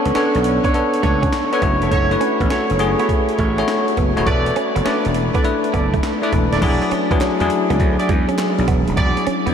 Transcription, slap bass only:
0.06 0.13 C#2 medium
0.16 muted slap bass stroke soft
0.35 0.58 B1 medium
1.04 1.27 C#2 medium
1.62 1.78 F#1 medium
1.82 1.90 F1 medium
1.92 2.15 F#1 medium
2.41 2.48 A1 medium
2.51 muted slap bass stroke soft
2.71 2.94 F#1 medium
3.39 3.62 A1 medium
3.97 4.13 F#1 medium
4.18 4.25 D#1 loud
4.27 4.50 E1 medium
4.76 4.84 F#1 medium
4.86 muted slap bass stroke medium
5.06 5.29 E1 medium
5.74 5.97 F#1 medium
6.33 6.48 E1 medium
6.53 6.60 D#1 medium
6.62 6.78 E1 loud
6.92 muted slap bass stroke soft
7.11 7.19 E2 medium
7.21 muted slap bass stroke soft
7.41 7.48 E2 medium
7.70 7.78 C#2 medium
7.80 7.95 D2 loud
8.09 8.25 E2 loud
8.59 8.66 B1 medium
8.68 8.84 E1 medium
8.88 8.96 D#1 medium
8.98 9.13 E1 loud
9.27 muted slap bass stroke soft
9.47 9.53 E2 medium

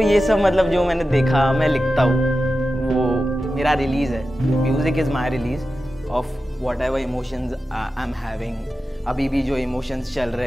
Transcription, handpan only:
0.00 0.88 D#4 loud
0.67 1.53 G4 medium
1.10 1.83 C3 loud
1.98 2.74 C3 medium
1.98 2.89 C4 medium
2.90 4.14 C4 loud
2.90 3.88 G4 medium
3.88 4.39 A#3 medium
4.40 8.34 C3 medium
4.40 8.35 C4 medium
4.44 8.38 D#4 medium
4.48 8.43 G4 medium
4.48 8.46 C5 medium

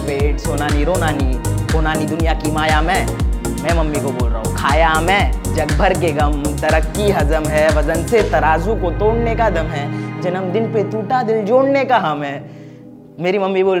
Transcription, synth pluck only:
0.00 0.42 G#2 loud
0.00 0.42 G#3 medium
0.00 0.42 D#4 medium
0.00 0.42 C#5 loud
0.45 0.92 G#2 medium
0.45 0.92 G#3 medium
0.45 0.92 D#4 medium
0.45 0.92 B4 medium
0.95 1.05 G#2 medium
0.95 1.05 G#3 medium
0.95 1.05 D#4 medium
0.95 1.05 B4 medium
1.08 1.22 G#2 medium
1.08 1.22 G#3 medium
1.08 1.22 D#4 medium
1.08 1.22 B4 medium
1.45 1.60 G#2 medium
1.45 1.60 G#3 medium
1.45 1.60 D#4 medium
1.45 1.60 B4 loud
1.95 2.42 A#2 medium
1.95 2.42 G#3 medium
1.95 2.42 C#4 medium
1.95 2.42 D#5 loud
2.45 2.92 A#2 medium
2.45 2.92 G#3 medium
2.45 2.92 C#4 medium
2.45 2.92 A#4 medium
2.95 3.05 A#2 medium
2.95 3.05 G#3 medium
2.95 3.05 C#4 medium
2.95 3.05 A#4 medium
3.08 3.22 A#2 medium
3.08 3.22 G#3 medium
3.08 3.22 C#4 medium
3.08 3.22 A#4 medium
3.45 3.60 A#2 medium
3.45 3.60 G#3 medium
3.45 3.60 C#4 medium
3.45 3.60 A#4 loud
3.95 4.42 G#3 medium
3.95 4.42 F#4 medium
3.95 4.42 D#5 loud
4.45 4.92 G#3 medium
4.45 4.92 F#4 medium
4.45 4.92 A#4 medium
4.95 5.05 G#3 medium
4.95 5.05 F#4 medium
4.95 5.05 A#4 medium
5.08 5.22 G#3 medium
5.08 5.22 F#4 medium
5.08 5.22 A#4 medium
5.45 5.60 G#3 medium
5.45 5.60 F#4 medium
5.45 5.60 A#4 loud
5.95 6.42 C#3 medium
5.95 6.42 G#3 medium
5.95 6.42 D#4 medium
5.95 6.42 F5 loud
6.45 6.92 C#3 medium
6.45 6.92 G#3 medium
6.45 6.92 D#4 medium
6.45 6.92 C#5 medium
6.95 7.05 C#3 medium
6.95 7.05 G#3 medium
6.95 7.05 D#4 medium
6.95 7.05 C#5 medium
7.08 7.22 C#3 medium
7.08 7.22 G#3 medium
7.08 7.22 D#4 medium
7.08 7.22 C#5 medium
7.45 7.60 C#3 medium
7.45 7.60 G#3 medium
7.45 7.60 D#4 medium
7.45 7.60 D#5 medium
7.95 8.42 G#2 loud
7.95 8.18 G#3 medium
7.95 8.18 D#4 medium
7.95 8.42 C#5 loud
8.20 12.80 G#3 medium
8.20 12.80 D#4 medium
8.20 12.80 B4 medium

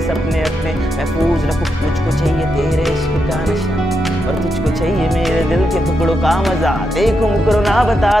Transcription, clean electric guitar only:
0.00 0.71 G#3 medium
0.00 0.72 C#4 medium
0.00 0.74 D4 medium
0.00 0.75 F#4 loud
0.72 1.76 G#3 medium
0.72 1.78 C#4 medium
0.77 1.79 D4 medium
0.77 1.80 F#4 loud
1.79 2.22 G#3 medium
1.79 2.22 C#4 medium
1.79 2.23 D4 medium
1.79 2.24 F#4 medium
2.23 3.11 A3 medium
2.23 3.12 C#4 medium
2.28 3.14 E4 medium
2.28 3.15 F#4 loud
3.12 4.17 A3 loud
3.12 4.18 C#4 medium
3.18 4.19 E4 medium
3.18 4.20 F#4 loud
4.19 4.62 A3 medium
4.19 4.63 C#4 medium
4.19 4.63 E4 medium
4.24 4.64 F#4 medium
4.63 5.51 A3 medium
4.63 5.52 C#4 medium
4.68 5.54 D#4 medium
4.68 5.55 G#4 loud
5.52 6.42 A3 medium
5.52 6.43 C#4 medium
5.58 6.44 D#4 medium
5.58 6.45 G#5 loud
6.44 6.72 A3 medium
6.44 6.72 C#4 medium
6.44 6.73 D#4 medium
6.44 6.74 G#4 medium
6.74 7.01 A3 medium
6.74 7.03 C#4 medium
6.74 7.03 D#4 medium
6.74 7.04 G#4 medium
7.02 7.91 A3 medium
7.02 7.92 C#4 medium
7.08 7.93 E4 medium
7.08 7.95 G#5 loud
7.92 8.12 A3 medium
7.92 8.12 C#4 medium
7.97 8.12 E4 medium
7.97 8.12 G#4 loud

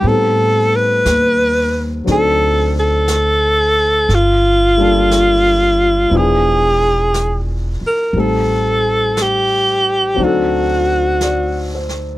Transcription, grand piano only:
0.00 2.05 G3 soft
0.00 2.06 B3 soft
0.05 2.04 C4 soft
0.05 2.07 D#4 soft
0.11 2.08 A4 soft
2.04 4.09 F#3 soft
2.04 4.09 C4 soft
2.04 4.10 D4 soft
2.08 4.11 D#4 soft
2.08 4.11 A4 soft
4.77 6.12 G3 soft
4.77 6.12 A#3 soft
4.77 6.11 D4 soft
4.77 6.14 F4 soft
4.82 6.14 A4 medium
6.10 8.14 F3 soft
6.10 8.14 B3 soft
6.10 8.15 D4 soft
6.10 8.15 E4 soft
6.15 8.16 G#4 soft
8.16 10.19 G3 soft
8.16 10.19 A3 soft
8.16 10.15 C4 soft
8.16 10.20 D#4 soft
8.16 10.20 A4 soft
10.14 12.18 F#3 soft
10.14 12.18 C4 soft
10.19 12.18 D4 soft
10.19 12.18 D#4 soft
10.25 12.18 A4 medium
11.23 12.04 D5 soft
11.75 12.18 C5 soft

